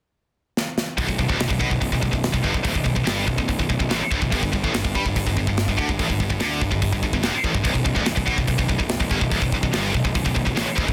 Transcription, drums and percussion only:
0.57 snare
0.78 snare
0.98 kick, open hi-hat
1.09 kick
1.19 kick
1.30 kick
1.40 snare, open hi-hat
1.50 kick
1.61 kick
1.71 kick
1.82 kick, open hi-hat
1.92 kick
2.03 kick
2.13 kick
2.24 snare, open hi-hat
2.34 kick
2.44 kick
2.54 kick
2.65 kick, open hi-hat
2.75 kick
2.86 kick
2.96 kick
3.07 snare, open hi-hat
3.28 kick
3.38 kick
3.49 kick, open hi-hat
3.59 kick
3.70 kick
3.80 kick
3.91 snare, open hi-hat
4.12 kick
4.22 kick
4.32 kick, open hi-hat
4.43 kick
4.53 kick
4.64 kick
4.74 snare, open hi-hat
4.85 kick
4.95 kick
5.06 kick
5.16 kick, open hi-hat
5.27 kick
5.37 kick
5.47 kick
5.57 snare, open hi-hat
5.68 kick
5.79 kick
5.89 kick
5.99 kick, open hi-hat
6.10 kick
6.20 kick
6.30 kick
6.40 snare, open hi-hat
6.61 kick
6.72 kick
6.82 kick, open hi-hat
6.92 kick
7.03 kick
7.13 kick
7.23 snare, open hi-hat
7.44 kick
7.55 kick
7.65 kick, open hi-hat
7.75 kick
7.86 kick
7.96 kick
8.06 snare, open hi-hat
8.17 kick
8.28 kick
8.38 kick
8.48 kick, open hi-hat
8.59 kick
8.69 kick
8.80 kick
8.89 snare, open hi-hat
9.00 kick
9.11 kick
9.21 kick
9.31 kick, open hi-hat
9.42 kick
9.52 kick
9.63 kick
9.73 snare, open hi-hat
9.94 kick
10.05 kick
10.15 kick, open hi-hat
10.26 kick
10.36 kick
10.47 kick
10.57 snare, open hi-hat
10.78 kick
10.88 kick

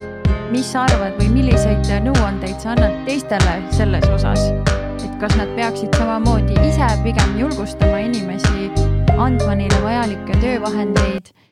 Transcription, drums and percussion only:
0.25 kick
0.57 tambourine
0.88 kick, clap
1.20 tambourine
1.51 kick
1.84 tambourine
2.15 kick, clap
2.46 tambourine
2.77 kick
3.09 tambourine
3.40 kick, clap
3.73 tambourine
4.04 kick
4.36 tambourine
4.67 kick, clap
4.99 tambourine
5.30 kick, clap
5.62 tambourine
5.93 kick, clap
6.26 tambourine
6.56 kick
6.89 tambourine
7.19 kick, clap
7.51 tambourine
7.82 kick
8.14 tambourine
8.45 kick, clap
8.76 tambourine
9.08 kick
9.39 tambourine
9.71 kick, clap
10.03 tambourine
10.34 kick
10.66 tambourine
10.97 kick, clap

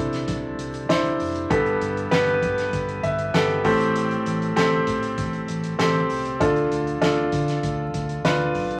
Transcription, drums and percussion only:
0.13 snare, closed hi-hat
0.28 kick, closed hi-hat
0.59 closed hi-hat
0.74 closed hi-hat
0.90 snare, closed hi-hat
1.05 closed hi-hat
1.20 open hi-hat
1.36 closed hi-hat
1.51 kick, closed hi-hat
1.66 closed hi-hat
1.82 closed hi-hat
1.97 closed hi-hat
2.12 snare, closed hi-hat
2.27 closed hi-hat
2.42 kick, closed hi-hat
2.58 snare, closed hi-hat
2.73 kick, closed hi-hat
2.89 closed hi-hat
3.04 kick, closed hi-hat
3.19 closed hi-hat
3.34 snare, closed hi-hat
3.65 kick, open hi-hat
3.80 closed hi-hat
3.96 closed hi-hat
4.11 closed hi-hat
4.26 closed hi-hat
4.42 closed hi-hat
4.57 snare, closed hi-hat
4.87 kick, closed hi-hat
5.03 closed hi-hat
5.18 kick, closed hi-hat
5.33 closed hi-hat
5.48 closed hi-hat
5.64 closed hi-hat
5.79 snare, closed hi-hat
5.95 closed hi-hat
6.10 open hi-hat
6.25 closed hi-hat
6.41 kick, closed hi-hat
6.56 closed hi-hat
6.72 closed hi-hat
6.87 closed hi-hat
7.02 snare, closed hi-hat
7.32 kick, closed hi-hat
7.48 snare, closed hi-hat
7.63 kick, closed hi-hat
7.94 kick, closed hi-hat
8.09 closed hi-hat
8.25 snare, closed hi-hat
8.55 kick, open hi-hat
8.71 closed hi-hat

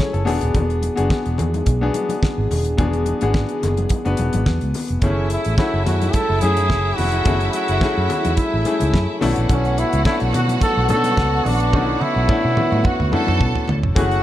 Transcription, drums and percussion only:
0.14 closed hi-hat
0.27 open hi-hat, low conga
0.41 closed hi-hat
0.55 kick, closed hi-hat, muted conga, low conga
0.70 closed hi-hat
0.82 closed hi-hat, muted conga, high conga
0.97 closed hi-hat
1.10 kick, snare
1.26 closed hi-hat
1.38 closed hi-hat, low conga
1.54 closed hi-hat, high conga
1.66 kick, closed hi-hat, high conga
1.94 closed hi-hat, muted conga, high conga
2.09 closed hi-hat, high conga
2.22 kick, snare, muted conga
2.51 open hi-hat, low conga
2.65 closed hi-hat
2.78 kick, closed hi-hat, low conga
2.93 closed hi-hat
3.06 closed hi-hat, muted conga, high conga
3.21 closed hi-hat
3.34 kick, snare, muted conga
3.49 closed hi-hat
3.63 snare, closed hi-hat, muted conga, low conga
3.77 closed hi-hat, high conga
3.89 kick, closed hi-hat, high conga
4.05 closed hi-hat
4.17 closed hi-hat, muted conga, high conga
4.33 closed hi-hat, high conga
4.46 kick, snare, muted conga
4.61 closed hi-hat
4.74 open hi-hat, muted conga, low conga
4.88 closed hi-hat
5.02 kick, closed hi-hat, muted conga, low conga
5.30 closed hi-hat, muted conga
5.45 closed hi-hat
5.58 kick, snare, muted conga
5.86 snare, closed hi-hat, muted conga, low conga
6.02 closed hi-hat, high conga
6.13 kick, closed hi-hat, muted conga, high conga
6.41 closed hi-hat, muted conga, high conga
6.57 closed hi-hat, high conga
6.70 kick, snare
6.98 open hi-hat, low conga
7.12 closed hi-hat
7.25 kick, closed hi-hat, muted conga, low conga
7.41 closed hi-hat
7.53 closed hi-hat, muted conga
7.68 closed hi-hat
7.81 kick, snare, muted conga
8.09 closed hi-hat, muted conga, low conga
8.25 closed hi-hat, high conga
8.37 kick, closed hi-hat, high conga
8.65 closed hi-hat, muted conga, high conga
8.80 closed hi-hat, high conga
8.94 kick, snare
9.21 open hi-hat, low conga
9.36 closed hi-hat
9.49 kick, closed hi-hat, muted conga, low conga
9.65 closed hi-hat
9.77 closed hi-hat, muted conga
9.93 closed hi-hat
10.05 kick, snare, muted conga
10.20 closed hi-hat
10.33 closed hi-hat, muted conga, low conga
10.48 closed hi-hat, high conga
10.60 kick, closed hi-hat, high conga
10.89 closed hi-hat, muted conga, high conga
11.04 closed hi-hat, high conga
11.17 kick, snare
11.45 open hi-hat, muted conga, low conga
11.60 closed hi-hat
11.73 kick, high tom, muted conga, low conga
12.01 high tom, muted conga, high conga
12.29 kick, mid tom
12.57 mid tom, low conga
12.72 high conga
12.84 kick, mid tom, muted conga, high conga
13.00 mid tom
13.12 mid tom, muted conga, high conga
13.27 mid tom, high conga
13.40 kick, floor tom, muted conga
13.55 floor tom
13.68 floor tom, muted conga, low conga
13.83 floor tom
13.96 kick, closed hi-hat, low conga
14.11 closed hi-hat

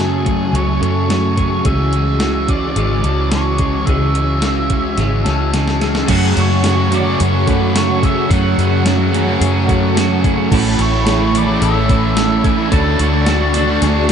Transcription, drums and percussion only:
0.26 kick, closed hi-hat
0.55 closed hi-hat
0.83 closed hi-hat
1.10 snare, closed hi-hat
1.38 kick, closed hi-hat
1.65 kick, closed hi-hat
1.93 closed hi-hat
2.20 snare, closed hi-hat
2.48 kick, closed hi-hat
2.76 closed hi-hat
3.04 closed hi-hat
3.32 snare, closed hi-hat
3.58 kick, closed hi-hat
3.87 kick, closed hi-hat
4.15 closed hi-hat
4.42 snare, closed hi-hat
4.70 kick, closed hi-hat
4.98 snare, closed hi-hat
5.26 snare, closed hi-hat
5.54 snare, closed hi-hat
5.68 snare
5.81 snare, closed hi-hat
5.95 snare
6.08 kick, open hi-hat, crash
6.37 open hi-hat
6.64 snare, open hi-hat
6.92 open hi-hat
7.20 open hi-hat
7.47 kick, open hi-hat
7.76 snare, open hi-hat
8.03 kick, open hi-hat
8.31 kick, open hi-hat
8.59 open hi-hat
8.86 snare, open hi-hat
9.14 open hi-hat
9.42 open hi-hat
9.69 kick, open hi-hat
9.97 snare, open hi-hat
10.24 kick, open hi-hat
10.52 kick, crash
10.79 open hi-hat
11.07 snare, open hi-hat
11.35 open hi-hat
11.62 open hi-hat
11.89 kick, open hi-hat
12.17 snare, open hi-hat
12.44 kick, open hi-hat
12.72 kick, open hi-hat
12.99 open hi-hat
13.26 snare, open hi-hat
13.54 snare, open hi-hat
13.82 snare, open hi-hat

